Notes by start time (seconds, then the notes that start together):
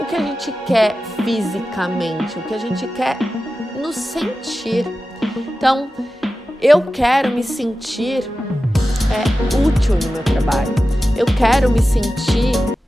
Already playing: B3 F#4 A#4 B4 C#5 G#5
0.18 snare
0.69 F#3 A#5
0.82 F#4
1.19 A#3, snare
1.33 A#3
1.44 D#4
1.58 A#3
1.95 B3
2.20 snare
2.45 D#4
2.70 F#3
2.84 F#4
3.21 A#3, snare
3.34 A#3
3.46 D#4
3.60 A#3
3.96 B3
4.21 snare
4.47 D#4
4.72 F#3
4.86 F#4
5.22 A#3, snare
5.36 A#3
5.48 D#4
5.61 A#3
5.98 B3
6.23 snare
6.48 D#4
6.74 F#3
6.87 F#4
7.24 A#3, snare
7.38 A#3
7.49 D#4
7.63 A#3
7.75 swell
8.00 B3
8.39 high tom
8.50 mid tom
8.64 mid tom
8.75 F#3 G#3 B3 C#4 F#4 A#4 C#5 A#5, kick, crash, downlifter, cabasa
8.89 F#4, cabasa
9.00 G#1, open hi-hat, high conga, cabasa
9.14 F#4, cabasa
9.25 A#3, kick, snare, cabasa
9.39 G#3 A#3 B3 C#4 F#4 A#4
9.50 G#1 G#3 B3 C#4 D#4 F#4 A#4 C#5, open hi-hat, high conga, cabasa
9.64 A#3, cabasa
9.76 kick, cabasa
9.89 G#1, high conga, cabasa
10.01 B3, open hi-hat, cabasa
10.15 A#5, cabasa
10.26 G#3 B3 C#4 F#4 A#4, kick, snare, high conga, cabasa
10.40 low conga, cabasa
10.51 F#1 G#3 B3 C#4 D#4 F#4 C#5, open hi-hat, cabasa
10.65 G#3 B3 C#4 F#4 A#4, high conga, cabasa
10.77 F#3 G#3 B3 C#4 F#4 A#4, kick, cabasa
10.91 F#4, cabasa
11.02 G#1, open hi-hat, high conga, cabasa
11.16 cabasa
11.27 A#3, kick, snare, cabasa
11.41 G#3 A#3 B3 C#4 F#4 A#4, cabasa
11.52 G#1 G#3 B3 C#4 D#4 F#4 A#4, open hi-hat, high conga, cabasa
11.66 A#3, cabasa
11.78 kick, cabasa
11.91 G#1, high conga, cabasa
12.03 B3, open hi-hat, cabasa
12.17 low conga, cabasa
12.28 G#3 B3 C#4 F#4 A#4, kick, snare, high conga, cabasa
12.42 low conga, cabasa
12.53 F#1 G#3 B3 C#4 D#4 F#4 C#5, open hi-hat, cabasa
12.67 G#3 B3 C#4 F#4 A#4, high conga, cabasa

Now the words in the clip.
o que a gente quer fisicamente, o que a gente quer nos sentir. Então, eu quero me sentir é, útil no meu trabalho. Eu quero me sentir